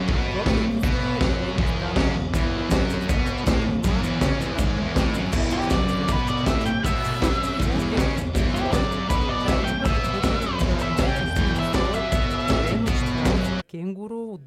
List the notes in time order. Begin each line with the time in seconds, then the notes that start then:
0.08 B2 B3, kick, crash
0.44 A2 A3, kick, snare, crash
0.65 muted distorted electric guitar stroke
0.83 B2 B3, kick, crash
1.19 F#2 F#3, kick, snare, crash
1.56 E2 E3, kick, crash
1.95 C#3 C#4, kick, snare, crash
2.15 E2
2.34 E2 E3, kick, crash, shaker
2.70 F#2 F#3, kick, snare, crash, shaker
2.90 shaker
3.07 B2 B3, kick, crash, shaker
3.26 shaker
3.45 A2 A3, kick, snare, crash, shaker
3.67 muted distorted electric guitar stroke
3.83 F#2 F#3, kick, crash, shaker
4.01 E2 E3, shaker
4.19 C#3 C#4, kick, snare, crash, shaker
4.38 E2 E3, shaker
4.58 G#2 G#3, kick, crash, shaker
4.79 E2 E3
4.96 A2 A3, kick, snare, crash, shaker
5.14 F#2 F#3, shaker
5.32 E2 E3, kick, crash, shaker
5.42 shaker
5.50 G4, shaker
5.61 shaker
5.70 F#2 F#3 D5, kick, snare, crash, shaker
5.80 shaker
5.88 shaker
6.08 B2 B3, kick, crash, shaker
6.12 B4
6.18 shaker
6.28 D5, shaker
6.37 shaker
6.46 A2 A3 E5, kick, snare, crash, shaker
6.64 G5, muted distorted electric guitar stroke, shaker
6.84 B2 B3 E5, kick, crash, shaker
6.96 shaker
7.04 shaker
7.14 shaker
7.21 F#2 F#3, kick, snare, crash, shaker
7.34 shaker
7.43 shaker
7.57 E2 E3, kick, crash
7.62 shaker
7.71 shaker
7.79 shaker
7.90 shaker
7.97 C#3 C#4, kick, snare, crash, shaker
8.15 E2, shaker
8.34 E2 E3, kick, crash, shaker
8.54 G4, shaker
8.65 shaker
8.71 F#2 F#3 D5, kick, snare, crash, shaker
8.92 shaker
9.09 B2 B3 B4, kick, crash, shaker
9.21 shaker
9.29 D5
9.40 shaker
9.47 A2 A3 E5, kick, snare, crash, shaker
9.64 G5, shaker
9.68 muted distorted electric guitar stroke
9.85 B2 B3 E5, kick, crash, shaker
9.94 shaker
10.04 shaker
10.14 shaker
10.23 F#2 F#3, kick, snare, crash, shaker
10.42 shaker
10.59 E2 E3, kick, crash, shaker
10.70 shaker
10.79 E5, shaker
10.97 C#3 C#4, kick, snare, crash, shaker
11.02 G5
11.07 shaker
11.16 E2, shaker
11.25 shaker
11.36 E2 E3, kick, crash, shaker
11.47 shaker
11.55 shaker
11.60 E5
11.64 shaker
11.73 F#2 F#3 D5, kick, snare, crash, shaker
11.84 shaker
11.93 E5, shaker
12.12 B2 B3, kick, crash, shaker
12.22 shaker
12.30 shaker
12.40 shaker
12.48 A2 A3, kick, snare, crash, shaker
12.67 muted distorted electric guitar stroke, shaker
12.86 B2 B3, kick, crash, shaker
12.97 shaker
13.06 shaker
13.17 shaker
13.23 F#2 F#3, kick, snare, crash, shaker
13.36 shaker
13.44 shaker